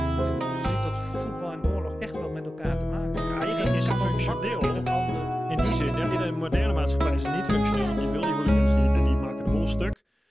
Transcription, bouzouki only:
0, 0, Header, 1, 2, 480
1, 0, Start_track
1, 0, Key_signature, 4, "minor"
1, 0, Tempo, 975610
1, 320, Time_signature, 2, 2, 24, 8
1, 805, Tempo, 1005025
1, 1765, Tempo, 964630
1, 4165, Tempo, 1011804
1, 4858, End_track
2, 0, Start_track
2, 0, Title_t, "Bouzouki"
2, 0, Program_c, 0, 25
2, 0, Note_on_c, 0, 64, 70
2, 198, Note_off_c, 0, 64, 0
2, 200, Note_on_c, 0, 63, 68
2, 317, Note_on_c, 0, 60, 67
2, 322, Note_off_c, 0, 63, 0
2, 1027, Note_off_c, 0, 60, 0
2, 1539, Note_on_c, 0, 63, 67
2, 1652, Note_off_c, 0, 63, 0
2, 1654, Note_on_c, 0, 64, 68
2, 1770, Note_off_c, 0, 64, 0
2, 1772, Note_on_c, 0, 73, 77
2, 1892, Note_off_c, 0, 73, 0
2, 1894, Note_on_c, 0, 71, 80
2, 2255, Note_off_c, 0, 71, 0
2, 2257, Note_on_c, 0, 68, 77
2, 2288, Note_off_c, 0, 68, 0
2, 2371, Note_on_c, 0, 66, 72
2, 2728, Note_off_c, 0, 66, 0
2, 2730, Note_on_c, 0, 64, 59
2, 2756, Note_off_c, 0, 64, 0
2, 2762, Note_on_c, 0, 64, 41
2, 2789, Note_off_c, 0, 64, 0
2, 2795, Note_on_c, 0, 64, 44
2, 2830, Note_off_c, 0, 64, 0
2, 2837, Note_on_c, 0, 64, 36
2, 2868, Note_off_c, 0, 64, 0
2, 2874, Note_on_c, 0, 64, 40
2, 2899, Note_off_c, 0, 64, 0
2, 2905, Note_on_c, 0, 64, 33
2, 2938, Note_off_c, 0, 64, 0
2, 2952, Note_on_c, 0, 64, 42
2, 2980, Note_off_c, 0, 64, 0
2, 2990, Note_on_c, 0, 64, 40
2, 3008, Note_off_c, 0, 64, 0
2, 3014, Note_on_c, 0, 64, 48
2, 3046, Note_off_c, 0, 64, 0
2, 3436, Note_on_c, 0, 64, 78
2, 3469, Note_off_c, 0, 64, 0
2, 3558, Note_on_c, 0, 66, 81
2, 3678, Note_off_c, 0, 66, 0
2, 3680, Note_on_c, 0, 68, 90
2, 3799, Note_off_c, 0, 68, 0
2, 3801, Note_on_c, 0, 64, 75
2, 4043, Note_off_c, 0, 64, 0
2, 4045, Note_on_c, 0, 63, 78
2, 4169, Note_off_c, 0, 63, 0
2, 4170, Note_on_c, 0, 61, 63
2, 4858, Note_off_c, 0, 61, 0
2, 4858, End_track
0, 0, End_of_file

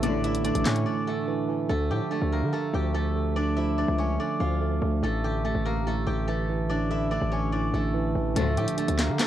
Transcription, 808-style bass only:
0, 0, Header, 1, 2, 480
1, 0, Start_track
1, 0, Key_signature, -1, "minor"
1, 0, Tempo, 416667
1, 32, Time_signature, 4, 2, 24, 8
1, 10678, End_track
2, 0, Start_track
2, 0, Title_t, "808-style bass"
2, 0, Program_c, 0, 38
2, 0, Note_on_c, 0, 33, 101
2, 586, Note_off_c, 0, 33, 0
2, 633, Note_on_c, 0, 33, 100
2, 748, Note_off_c, 0, 33, 0
2, 753, Note_on_c, 0, 45, 109
2, 983, Note_off_c, 0, 45, 0
2, 1952, Note_on_c, 0, 38, 106
2, 2192, Note_on_c, 0, 45, 100
2, 2209, Note_off_c, 0, 38, 0
2, 2306, Note_off_c, 0, 45, 0
2, 2552, Note_on_c, 0, 38, 103
2, 2792, Note_on_c, 0, 50, 97
2, 2809, Note_off_c, 0, 38, 0
2, 2906, Note_off_c, 0, 50, 0
2, 3151, Note_on_c, 0, 38, 101
2, 4426, Note_off_c, 0, 38, 0
2, 4473, Note_on_c, 0, 37, 97
2, 4818, Note_off_c, 0, 37, 0
2, 5072, Note_on_c, 0, 38, 101
2, 5533, Note_off_c, 0, 38, 0
2, 5551, Note_on_c, 0, 38, 105
2, 5782, Note_off_c, 0, 38, 0
2, 5792, Note_on_c, 0, 33, 107
2, 6368, Note_off_c, 0, 33, 0
2, 6393, Note_on_c, 0, 33, 102
2, 6969, Note_off_c, 0, 33, 0
2, 6993, Note_on_c, 0, 33, 101
2, 8267, Note_off_c, 0, 33, 0
2, 8312, Note_on_c, 0, 33, 102
2, 8889, Note_off_c, 0, 33, 0
2, 8912, Note_on_c, 0, 33, 97
2, 9373, Note_off_c, 0, 33, 0
2, 9392, Note_on_c, 0, 33, 100
2, 9623, Note_off_c, 0, 33, 0
2, 9632, Note_on_c, 0, 38, 104
2, 9873, Note_on_c, 0, 45, 101
2, 9890, Note_off_c, 0, 38, 0
2, 9987, Note_off_c, 0, 45, 0
2, 10232, Note_on_c, 0, 38, 111
2, 10472, Note_on_c, 0, 50, 102
2, 10490, Note_off_c, 0, 38, 0
2, 10587, Note_off_c, 0, 50, 0
2, 10678, End_track
0, 0, End_of_file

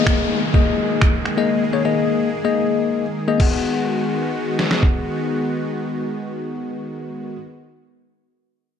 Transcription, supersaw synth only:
0, 0, Header, 1, 2, 480
1, 0, Start_track
1, 0, Key_signature, 5, "minor"
1, 0, Tempo, 476190
1, 1506, Time_signature, 4, 2, 24, 8
1, 8866, End_track
2, 0, Start_track
2, 0, Title_t, "Supersaw synth"
2, 0, Program_c, 0, 81
2, 0, Note_on_c, 0, 51, 78
2, 0, Note_on_c, 0, 56, 70
2, 0, Note_on_c, 0, 58, 70
2, 0, Note_on_c, 0, 68, 86
2, 3389, Note_off_c, 0, 58, 0
2, 3390, Note_off_c, 0, 51, 0
2, 3390, Note_off_c, 0, 56, 0
2, 3390, Note_off_c, 0, 68, 0
2, 3424, Note_on_c, 0, 51, 73
2, 3425, Note_on_c, 0, 56, 67
2, 3425, Note_on_c, 0, 66, 82
2, 3426, Note_on_c, 0, 59, 67
2, 7437, Note_off_c, 0, 51, 0
2, 7438, Note_off_c, 0, 56, 0
2, 7438, Note_off_c, 0, 66, 0
2, 7439, Note_off_c, 0, 59, 0
2, 8866, End_track
0, 0, End_of_file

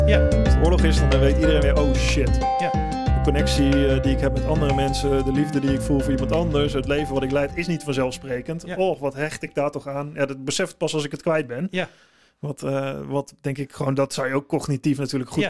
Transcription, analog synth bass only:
0, 0, Header, 1, 2, 480
1, 0, Start_track
1, 0, Tempo, 652174
1, 340, Time_signature, 4, 2, 24, 8
1, 9547, End_track
2, 0, Start_track
2, 0, Title_t, "Analog synth bass"
2, 0, Program_c, 0, 38
2, 0, Note_on_c, 0, 38, 100
2, 195, Note_off_c, 0, 38, 0
2, 232, Note_on_c, 0, 34, 91
2, 319, Note_off_c, 0, 34, 0
2, 340, Note_on_c, 0, 36, 97
2, 1029, Note_off_c, 0, 36, 0
2, 1061, Note_on_c, 0, 34, 95
2, 1749, Note_off_c, 0, 34, 0
2, 2259, Note_on_c, 0, 36, 95
2, 2948, Note_off_c, 0, 36, 0
2, 2983, Note_on_c, 0, 34, 100
2, 3556, Note_off_c, 0, 34, 0
2, 3594, Note_on_c, 0, 31, 90
2, 3909, Note_off_c, 0, 31, 0
2, 4184, Note_on_c, 0, 34, 92
2, 4871, Note_off_c, 0, 34, 0
2, 4899, Note_on_c, 0, 29, 101
2, 5588, Note_off_c, 0, 29, 0
2, 5861, Note_on_c, 0, 29, 91
2, 6062, Note_off_c, 0, 29, 0
2, 6099, Note_on_c, 0, 29, 95
2, 6789, Note_off_c, 0, 29, 0
2, 6820, Note_on_c, 0, 27, 102
2, 7269, Note_off_c, 0, 27, 0
2, 7299, Note_on_c, 0, 27, 103
2, 7749, Note_off_c, 0, 27, 0
2, 7772, Note_on_c, 0, 36, 96
2, 7977, Note_off_c, 0, 36, 0
2, 9547, End_track
0, 0, End_of_file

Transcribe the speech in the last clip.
Ja. Als het oorlog is, dan weet iedereen weer, oh shit. Ja. De connectie eh, die ik heb met andere mensen, de liefde die ik voel voor iemand anders, het leven wat ik leid, is niet vanzelfsprekend. Ja. Oh, wat hecht ik daar toch aan? Ja, dat besef ik pas als ik het kwijt ben. Ja. Wat, eh, wat denk ik gewoon, dat zou je ook cognitief natuurlijk goed Ja.